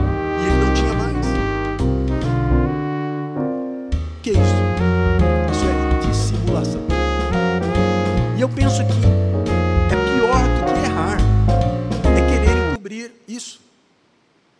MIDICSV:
0, 0, Header, 1, 7, 480
1, 0, Start_track
1, 0, Tempo, 427350
1, 86, Time_signature, 3, 2, 24, 8
1, 14329, End_track
2, 0, Start_track
2, 0, Title_t, "Trumpet"
2, 0, Program_c, 0, 56
2, 0, Note_on_c, 0, 67, 93
2, 1230, Note_off_c, 0, 67, 0
2, 1269, Note_on_c, 0, 66, 65
2, 1379, Note_on_c, 0, 67, 91
2, 1396, Note_off_c, 0, 66, 0
2, 2009, Note_off_c, 0, 67, 0
2, 2344, Note_on_c, 0, 63, 66
2, 2523, Note_on_c, 0, 65, 73
2, 2540, Note_off_c, 0, 63, 0
2, 2987, Note_on_c, 0, 66, 78
2, 3004, Note_off_c, 0, 65, 0
2, 3932, Note_off_c, 0, 66, 0
2, 4931, Note_on_c, 0, 68, 88
2, 5393, Note_on_c, 0, 70, 96
2, 5410, Note_off_c, 0, 68, 0
2, 5831, Note_off_c, 0, 70, 0
2, 5838, Note_on_c, 0, 68, 85
2, 6166, Note_on_c, 0, 66, 85
2, 6182, Note_off_c, 0, 68, 0
2, 7118, Note_off_c, 0, 66, 0
2, 7758, Note_on_c, 0, 68, 97
2, 8217, Note_on_c, 0, 70, 91
2, 8234, Note_off_c, 0, 68, 0
2, 8535, Note_off_c, 0, 70, 0
2, 8541, Note_on_c, 0, 68, 93
2, 9462, Note_off_c, 0, 68, 0
2, 10652, Note_on_c, 0, 68, 98
2, 11091, Note_off_c, 0, 68, 0
2, 11142, Note_on_c, 0, 70, 94
2, 11645, Note_on_c, 0, 68, 91
2, 11661, Note_off_c, 0, 70, 0
2, 11944, Note_off_c, 0, 68, 0
2, 11973, Note_on_c, 0, 66, 76
2, 12866, Note_off_c, 0, 66, 0
2, 13535, Note_on_c, 0, 68, 98
2, 13978, Note_off_c, 0, 68, 0
2, 13994, Note_on_c, 0, 70, 98
2, 14329, Note_off_c, 0, 70, 0
2, 14329, End_track
3, 0, Start_track
3, 0, Title_t, "Grand piano"
3, 0, Program_c, 1, 0
3, 565, Note_on_c, 1, 55, 52
3, 565, Note_on_c, 1, 60, 48
3, 570, Note_on_c, 1, 70, 53
3, 575, Note_on_c, 1, 65, 43
3, 856, Note_off_c, 1, 55, 0
3, 856, Note_off_c, 1, 60, 0
3, 858, Note_off_c, 1, 70, 0
3, 861, Note_off_c, 1, 65, 0
3, 1364, Note_on_c, 1, 55, 61
3, 1367, Note_on_c, 1, 60, 53
3, 1371, Note_on_c, 1, 65, 48
3, 1379, Note_on_c, 1, 70, 63
3, 1507, Note_off_c, 1, 55, 0
3, 1508, Note_off_c, 1, 60, 0
3, 1510, Note_off_c, 1, 65, 0
3, 1515, Note_off_c, 1, 70, 0
3, 2003, Note_on_c, 1, 55, 51
3, 2008, Note_on_c, 1, 60, 50
3, 2015, Note_on_c, 1, 65, 48
3, 2018, Note_on_c, 1, 70, 60
3, 2293, Note_off_c, 1, 55, 0
3, 2296, Note_off_c, 1, 60, 0
3, 2299, Note_off_c, 1, 65, 0
3, 2301, Note_off_c, 1, 70, 0
3, 2809, Note_on_c, 1, 60, 62
3, 2813, Note_on_c, 1, 65, 52
3, 2823, Note_on_c, 1, 70, 53
3, 2825, Note_on_c, 1, 74, 62
3, 2948, Note_off_c, 1, 60, 0
3, 2950, Note_off_c, 1, 65, 0
3, 2955, Note_off_c, 1, 70, 0
3, 2956, Note_off_c, 1, 74, 0
3, 3770, Note_on_c, 1, 60, 62
3, 3773, Note_on_c, 1, 65, 55
3, 3777, Note_on_c, 1, 70, 54
3, 3784, Note_on_c, 1, 74, 72
3, 4370, Note_off_c, 1, 60, 0
3, 4371, Note_off_c, 1, 65, 0
3, 4373, Note_off_c, 1, 70, 0
3, 4377, Note_off_c, 1, 74, 0
3, 4876, Note_on_c, 1, 58, 54
3, 4879, Note_on_c, 1, 63, 55
3, 4881, Note_on_c, 1, 68, 52
3, 4889, Note_on_c, 1, 73, 61
3, 5165, Note_off_c, 1, 58, 0
3, 5167, Note_off_c, 1, 63, 0
3, 5168, Note_off_c, 1, 68, 0
3, 5172, Note_off_c, 1, 73, 0
3, 5838, Note_on_c, 1, 61, 48
3, 5839, Note_on_c, 1, 56, 47
3, 5840, Note_on_c, 1, 66, 43
3, 5846, Note_on_c, 1, 72, 53
3, 6572, Note_off_c, 1, 56, 0
3, 6572, Note_off_c, 1, 61, 0
3, 6573, Note_off_c, 1, 66, 0
3, 6575, Note_off_c, 1, 72, 0
3, 7267, Note_on_c, 1, 58, 59
3, 7275, Note_on_c, 1, 63, 54
3, 7275, Note_on_c, 1, 68, 52
3, 7275, Note_on_c, 1, 73, 65
3, 8006, Note_off_c, 1, 58, 0
3, 8009, Note_off_c, 1, 63, 0
3, 8009, Note_off_c, 1, 68, 0
3, 8009, Note_off_c, 1, 73, 0
3, 8234, Note_on_c, 1, 61, 59
3, 8241, Note_on_c, 1, 66, 53
3, 8244, Note_on_c, 1, 72, 49
3, 8247, Note_on_c, 1, 77, 64
3, 8522, Note_off_c, 1, 61, 0
3, 8525, Note_off_c, 1, 66, 0
3, 8526, Note_off_c, 1, 72, 0
3, 8528, Note_off_c, 1, 77, 0
3, 8716, Note_on_c, 1, 68, 49
3, 8718, Note_on_c, 1, 58, 52
3, 8718, Note_on_c, 1, 63, 44
3, 8726, Note_on_c, 1, 73, 57
3, 9451, Note_off_c, 1, 68, 0
3, 9452, Note_off_c, 1, 58, 0
3, 9452, Note_off_c, 1, 63, 0
3, 9456, Note_off_c, 1, 73, 0
3, 9674, Note_on_c, 1, 66, 51
3, 9675, Note_on_c, 1, 61, 57
3, 9683, Note_on_c, 1, 72, 55
3, 9686, Note_on_c, 1, 77, 62
3, 9963, Note_off_c, 1, 61, 0
3, 9963, Note_off_c, 1, 66, 0
3, 9967, Note_off_c, 1, 72, 0
3, 9969, Note_off_c, 1, 77, 0
3, 10141, Note_on_c, 1, 59, 56
3, 10151, Note_on_c, 1, 64, 52
3, 10153, Note_on_c, 1, 74, 66
3, 10156, Note_on_c, 1, 69, 53
3, 10437, Note_off_c, 1, 59, 0
3, 10443, Note_off_c, 1, 64, 0
3, 10443, Note_off_c, 1, 74, 0
3, 10445, Note_off_c, 1, 69, 0
3, 10474, Note_on_c, 1, 58, 57
3, 10485, Note_on_c, 1, 63, 54
3, 10488, Note_on_c, 1, 73, 59
3, 10490, Note_on_c, 1, 68, 53
3, 10891, Note_off_c, 1, 58, 0
3, 10897, Note_off_c, 1, 63, 0
3, 10898, Note_off_c, 1, 73, 0
3, 10899, Note_off_c, 1, 68, 0
3, 11920, Note_on_c, 1, 61, 73
3, 11925, Note_on_c, 1, 66, 75
3, 11931, Note_on_c, 1, 72, 73
3, 11933, Note_on_c, 1, 77, 85
3, 12062, Note_off_c, 1, 61, 0
3, 12065, Note_off_c, 1, 66, 0
3, 12068, Note_off_c, 1, 72, 0
3, 12069, Note_off_c, 1, 77, 0
3, 12888, Note_on_c, 1, 61, 73
3, 12889, Note_on_c, 1, 66, 60
3, 12895, Note_on_c, 1, 72, 69
3, 12895, Note_on_c, 1, 77, 79
3, 13494, Note_off_c, 1, 61, 0
3, 13495, Note_off_c, 1, 66, 0
3, 13498, Note_off_c, 1, 72, 0
3, 13498, Note_off_c, 1, 77, 0
3, 13523, Note_on_c, 1, 65, 64
3, 13524, Note_on_c, 1, 60, 66
3, 13527, Note_on_c, 1, 70, 61
3, 13532, Note_on_c, 1, 75, 81
3, 13815, Note_off_c, 1, 65, 0
3, 13816, Note_off_c, 1, 60, 0
3, 13817, Note_off_c, 1, 70, 0
3, 13820, Note_off_c, 1, 75, 0
3, 14329, End_track
4, 0, Start_track
4, 0, Title_t, "Tenor saxophone"
4, 0, Program_c, 2, 66
4, 0, Note_on_c, 2, 51, 76
4, 1217, Note_off_c, 2, 51, 0
4, 1276, Note_on_c, 2, 50, 58
4, 1400, Note_on_c, 2, 51, 79
4, 1416, Note_off_c, 2, 50, 0
4, 2020, Note_off_c, 2, 51, 0
4, 2335, Note_on_c, 2, 48, 58
4, 2508, Note_on_c, 2, 50, 61
4, 2524, Note_off_c, 2, 48, 0
4, 2988, Note_off_c, 2, 50, 0
4, 2988, Note_on_c, 2, 50, 64
4, 3932, Note_off_c, 2, 50, 0
4, 4902, Note_on_c, 2, 53, 75
4, 5368, Note_on_c, 2, 54, 83
4, 5385, Note_off_c, 2, 53, 0
4, 5839, Note_off_c, 2, 54, 0
4, 5847, Note_on_c, 2, 53, 83
4, 6160, Note_on_c, 2, 51, 72
4, 6177, Note_off_c, 2, 53, 0
4, 7115, Note_off_c, 2, 51, 0
4, 7741, Note_on_c, 2, 53, 73
4, 8217, Note_on_c, 2, 54, 79
4, 8234, Note_off_c, 2, 53, 0
4, 8531, Note_off_c, 2, 54, 0
4, 8538, Note_on_c, 2, 53, 84
4, 9461, Note_off_c, 2, 53, 0
4, 10644, Note_on_c, 2, 53, 74
4, 11086, Note_off_c, 2, 53, 0
4, 11119, Note_on_c, 2, 54, 84
4, 11633, Note_on_c, 2, 53, 82
4, 11650, Note_off_c, 2, 54, 0
4, 11939, Note_off_c, 2, 53, 0
4, 11959, Note_on_c, 2, 51, 71
4, 12859, Note_off_c, 2, 51, 0
4, 13519, Note_on_c, 2, 53, 82
4, 13969, Note_off_c, 2, 53, 0
4, 13987, Note_on_c, 2, 54, 83
4, 14318, Note_off_c, 2, 54, 0
4, 14329, End_track
5, 0, Start_track
5, 0, Title_t, "Upright bass"
5, 0, Program_c, 3, 32
5, 77, Note_on_c, 3, 39, 61
5, 543, Note_off_c, 3, 39, 0
5, 549, Note_on_c, 3, 36, 80
5, 1022, Note_off_c, 3, 36, 0
5, 1039, Note_on_c, 3, 34, 70
5, 1507, Note_off_c, 3, 34, 0
5, 1532, Note_on_c, 3, 31, 68
5, 1993, Note_off_c, 3, 31, 0
5, 2019, Note_on_c, 3, 36, 74
5, 2476, Note_off_c, 3, 36, 0
5, 2486, Note_on_c, 3, 35, 74
5, 2949, Note_off_c, 3, 35, 0
5, 4398, Note_on_c, 3, 39, 69
5, 4862, Note_off_c, 3, 39, 0
5, 4875, Note_on_c, 3, 42, 82
5, 5339, Note_off_c, 3, 42, 0
5, 5351, Note_on_c, 3, 41, 76
5, 5816, Note_off_c, 3, 41, 0
5, 5828, Note_on_c, 3, 39, 74
5, 6294, Note_off_c, 3, 39, 0
5, 6314, Note_on_c, 3, 37, 82
5, 6777, Note_off_c, 3, 37, 0
5, 6788, Note_on_c, 3, 32, 78
5, 7254, Note_off_c, 3, 32, 0
5, 7261, Note_on_c, 3, 34, 75
5, 7565, Note_off_c, 3, 34, 0
5, 7732, Note_on_c, 3, 37, 83
5, 8200, Note_off_c, 3, 37, 0
5, 8207, Note_on_c, 3, 41, 76
5, 8683, Note_off_c, 3, 41, 0
5, 8697, Note_on_c, 3, 42, 77
5, 9164, Note_off_c, 3, 42, 0
5, 9171, Note_on_c, 3, 46, 82
5, 9646, Note_off_c, 3, 46, 0
5, 9661, Note_on_c, 3, 44, 81
5, 10132, Note_off_c, 3, 44, 0
5, 10151, Note_on_c, 3, 42, 73
5, 10618, Note_off_c, 3, 42, 0
5, 10643, Note_on_c, 3, 41, 82
5, 11105, Note_off_c, 3, 41, 0
5, 11120, Note_on_c, 3, 37, 81
5, 11419, Note_off_c, 3, 37, 0
5, 11602, Note_on_c, 3, 34, 79
5, 11901, Note_off_c, 3, 34, 0
5, 12081, Note_on_c, 3, 29, 83
5, 12547, Note_off_c, 3, 29, 0
5, 12558, Note_on_c, 3, 32, 82
5, 13026, Note_off_c, 3, 32, 0
5, 13038, Note_on_c, 3, 34, 79
5, 13508, Note_off_c, 3, 34, 0
5, 13519, Note_on_c, 3, 37, 90
5, 13980, Note_off_c, 3, 37, 0
5, 13987, Note_on_c, 3, 39, 81
5, 14329, Note_off_c, 3, 39, 0
5, 14329, End_track
6, 0, Start_track
6, 0, Title_t, "Muted upright bass strokes"
6, 7587, Note_on_c, 9, 29, 40
6, 7699, Note_off_c, 9, 29, 0
6, 11451, Note_on_c, 9, 29, 39
6, 11563, Note_off_c, 9, 29, 0
6, 11926, Note_on_c, 9, 29, 41
6, 12038, Note_off_c, 9, 29, 0
6, 14329, End_track
7, 0, Start_track
7, 0, Title_t, "Drums"
7, 556, Note_on_c, 9, 44, 49
7, 556, Note_on_c, 9, 51, 46
7, 668, Note_off_c, 9, 44, 0
7, 668, Note_off_c, 9, 51, 0
7, 874, Note_on_c, 9, 51, 37
7, 879, Note_on_c, 9, 38, 37
7, 987, Note_off_c, 9, 51, 0
7, 991, Note_off_c, 9, 38, 0
7, 1034, Note_on_c, 9, 51, 49
7, 1146, Note_off_c, 9, 51, 0
7, 1516, Note_on_c, 9, 51, 48
7, 1628, Note_off_c, 9, 51, 0
7, 1849, Note_on_c, 9, 51, 33
7, 1962, Note_off_c, 9, 51, 0
7, 2006, Note_on_c, 9, 44, 43
7, 2006, Note_on_c, 9, 51, 57
7, 2118, Note_off_c, 9, 44, 0
7, 2118, Note_off_c, 9, 51, 0
7, 2332, Note_on_c, 9, 51, 40
7, 2444, Note_off_c, 9, 51, 0
7, 2485, Note_on_c, 9, 51, 54
7, 2490, Note_on_c, 9, 38, 33
7, 2597, Note_off_c, 9, 51, 0
7, 2602, Note_off_c, 9, 38, 0
7, 2813, Note_on_c, 9, 36, 42
7, 2925, Note_off_c, 9, 36, 0
7, 4402, Note_on_c, 9, 51, 57
7, 4515, Note_off_c, 9, 51, 0
7, 4874, Note_on_c, 9, 44, 47
7, 4874, Note_on_c, 9, 51, 65
7, 4986, Note_off_c, 9, 44, 0
7, 4986, Note_off_c, 9, 51, 0
7, 5358, Note_on_c, 9, 51, 57
7, 5471, Note_off_c, 9, 51, 0
7, 5681, Note_on_c, 9, 36, 44
7, 5793, Note_off_c, 9, 36, 0
7, 5831, Note_on_c, 9, 51, 59
7, 5943, Note_off_c, 9, 51, 0
7, 6155, Note_on_c, 9, 51, 43
7, 6267, Note_off_c, 9, 51, 0
7, 6314, Note_on_c, 9, 44, 50
7, 6314, Note_on_c, 9, 51, 62
7, 6318, Note_on_c, 9, 38, 35
7, 6426, Note_off_c, 9, 44, 0
7, 6426, Note_off_c, 9, 51, 0
7, 6431, Note_off_c, 9, 38, 0
7, 6637, Note_on_c, 9, 36, 55
7, 6637, Note_on_c, 9, 51, 50
7, 6749, Note_off_c, 9, 51, 0
7, 6750, Note_off_c, 9, 36, 0
7, 6784, Note_on_c, 9, 51, 60
7, 6897, Note_off_c, 9, 51, 0
7, 6948, Note_on_c, 9, 38, 28
7, 7060, Note_off_c, 9, 38, 0
7, 7112, Note_on_c, 9, 38, 41
7, 7225, Note_off_c, 9, 38, 0
7, 7269, Note_on_c, 9, 51, 61
7, 7382, Note_off_c, 9, 51, 0
7, 7748, Note_on_c, 9, 44, 45
7, 7748, Note_on_c, 9, 51, 61
7, 7860, Note_off_c, 9, 44, 0
7, 7860, Note_off_c, 9, 51, 0
7, 8074, Note_on_c, 9, 38, 37
7, 8187, Note_off_c, 9, 38, 0
7, 8233, Note_on_c, 9, 51, 60
7, 8345, Note_off_c, 9, 51, 0
7, 8554, Note_on_c, 9, 38, 37
7, 8667, Note_off_c, 9, 38, 0
7, 8702, Note_on_c, 9, 51, 70
7, 8814, Note_off_c, 9, 51, 0
7, 9035, Note_on_c, 9, 38, 41
7, 9148, Note_off_c, 9, 38, 0
7, 9178, Note_on_c, 9, 51, 57
7, 9290, Note_off_c, 9, 51, 0
7, 9664, Note_on_c, 9, 44, 54
7, 9664, Note_on_c, 9, 51, 68
7, 9776, Note_off_c, 9, 44, 0
7, 9776, Note_off_c, 9, 51, 0
7, 9985, Note_on_c, 9, 51, 43
7, 9990, Note_on_c, 9, 38, 52
7, 10098, Note_off_c, 9, 51, 0
7, 10102, Note_off_c, 9, 38, 0
7, 10138, Note_on_c, 9, 51, 60
7, 10251, Note_off_c, 9, 51, 0
7, 10625, Note_on_c, 9, 44, 50
7, 10625, Note_on_c, 9, 51, 62
7, 10630, Note_on_c, 9, 38, 35
7, 10737, Note_off_c, 9, 44, 0
7, 10737, Note_off_c, 9, 51, 0
7, 10742, Note_off_c, 9, 38, 0
7, 10959, Note_on_c, 9, 36, 57
7, 11071, Note_off_c, 9, 36, 0
7, 11110, Note_on_c, 9, 51, 57
7, 11223, Note_off_c, 9, 51, 0
7, 11596, Note_on_c, 9, 51, 63
7, 11708, Note_off_c, 9, 51, 0
7, 12077, Note_on_c, 9, 51, 59
7, 12189, Note_off_c, 9, 51, 0
7, 12566, Note_on_c, 9, 44, 63
7, 12566, Note_on_c, 9, 51, 74
7, 12678, Note_off_c, 9, 44, 0
7, 12678, Note_off_c, 9, 51, 0
7, 12893, Note_on_c, 9, 38, 49
7, 13005, Note_off_c, 9, 38, 0
7, 13041, Note_on_c, 9, 51, 68
7, 13154, Note_off_c, 9, 51, 0
7, 13372, Note_on_c, 9, 38, 60
7, 13485, Note_off_c, 9, 38, 0
7, 13522, Note_on_c, 9, 44, 61
7, 13522, Note_on_c, 9, 51, 66
7, 13634, Note_off_c, 9, 44, 0
7, 13634, Note_off_c, 9, 51, 0
7, 13844, Note_on_c, 9, 51, 51
7, 13956, Note_off_c, 9, 51, 0
7, 14002, Note_on_c, 9, 51, 55
7, 14006, Note_on_c, 9, 38, 37
7, 14114, Note_off_c, 9, 51, 0
7, 14119, Note_off_c, 9, 38, 0
7, 14329, End_track
0, 0, End_of_file